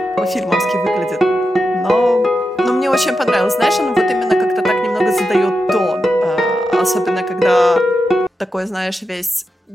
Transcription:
Already playing: F#4 A#4 C#5
0.17 C#5
0.52 B4 D#5
0.86 G#4
1.21 F#4
1.55 F#4
1.90 B4
2.24 G#4
2.58 F#4
2.93 D#5
3.28 B4 D#5
3.62 G#4
3.96 F#4
4.31 F#4
4.65 B4
5.00 F#4
5.18 G#4
5.35 F#4
5.69 D#5
6.04 B4
6.38 A#4
6.73 F#4
7.07 F#4
7.42 B4
7.76 A#4
8.10 F#4

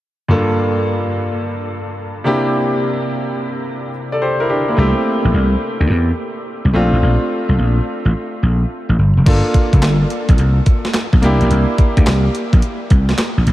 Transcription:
0.28 G2 A#3 D4 F4 A4
2.24 C3 A#3 D4 E4 G4
4.12 A4 D5
4.22 G4 C5
4.40 E4 A#4
4.49 D4 G4
4.68 A#3 E4
4.77 C2 A3 C4 E4 G4
5.25 A1
5.34 C2
5.80 D2
5.90 E2
6.65 C2
6.73 A#1 A3 C4 D4 F4
6.93 A1
7.02 A#1
7.49 C2
7.58 A#1
8.05 A1
8.43 A#1
8.89 A1
8.99 G1
9.17 F1
9.26 G1 A#3 D4 F4 A4, kick, closed hi-hat, crash
9.54 kick, closed hi-hat
9.73 F1, kick, closed hi-hat
9.82 G1, snare, clap, closed hi-hat
10.10 closed hi-hat
10.29 A#1, kick, closed hi-hat
10.38 C2, closed hi-hat
10.66 kick, closed hi-hat
10.85 snare, closed hi-hat
10.94 snare, clap, closed hi-hat
11.13 A#1, kick
11.22 C2 A#3 D4 E4 G4, closed hi-hat
11.41 A#1, closed hi-hat
11.51 C2, closed hi-hat
11.78 kick, closed hi-hat
11.97 D2, kick, closed hi-hat
12.07 C2, snare, clap, closed hi-hat
12.35 closed hi-hat
12.53 A#1, kick, closed hi-hat
12.62 closed hi-hat
12.90 C2, kick, closed hi-hat
13.09 snare, closed hi-hat
13.18 snare, clap, closed hi-hat
13.37 A#1
13.47 A1, closed hi-hat

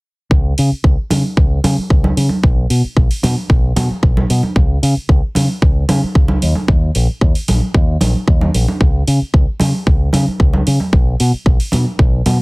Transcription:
0.31 C#2, kick
0.58 C#3, open hi-hat
0.72 muted fingered electric bass stroke
0.84 C#2, kick
1.10 C#3, open hi-hat, high conga
1.37 C#2, kick
1.64 C#3, open hi-hat, high conga
1.78 muted fingered electric bass stroke
1.90 C#2, kick
2.04 high conga
2.17 C#3, open hi-hat
2.29 high conga
2.43 B1, kick
2.70 B2, open hi-hat
2.84 muted fingered electric bass stroke
2.97 B1, kick
3.11 open hi-hat
3.23 B2, open hi-hat, high conga
3.50 B1, kick
3.76 B2, open hi-hat, high conga
3.90 muted fingered electric bass stroke
4.03 B1, kick
4.17 high conga
4.30 B2, open hi-hat
4.43 high conga
4.56 C#2, kick
4.83 C#3, open hi-hat
4.97 muted fingered electric bass stroke
5.09 C#2, kick
5.35 C#3, open hi-hat, high conga
5.62 C#2, kick
5.89 C#3, open hi-hat, high conga
6.03 muted fingered electric bass stroke
6.15 C#2, kick
6.28 high conga
6.42 D#2, open hi-hat
6.55 high conga
6.68 D#2, kick
6.95 A#1, open hi-hat
7.09 muted fingered electric bass stroke
7.21 D#2, kick
7.35 open hi-hat
7.48 A#1, open hi-hat, high conga
7.74 D#2, kick
8.01 A#1, open hi-hat, high conga
8.15 muted fingered electric bass stroke
8.28 D#2, kick
8.41 high conga
8.54 A#1, open hi-hat
8.68 high conga
8.81 C#2, kick
9.07 C#3, open hi-hat
9.21 muted fingered electric bass stroke
9.34 C#2, kick
9.60 C#3, open hi-hat, high conga
9.87 C#2, kick
10.13 C#3, open hi-hat, high conga
10.27 muted fingered electric bass stroke
10.40 C#2, kick
10.53 high conga
10.67 C#3, open hi-hat
10.80 high conga
10.93 B1, kick
11.20 B2, open hi-hat
11.33 muted fingered electric bass stroke
11.46 B1, kick
11.60 open hi-hat
11.72 B2, open hi-hat, high conga
11.99 B1, kick
12.26 B2, open hi-hat, high conga

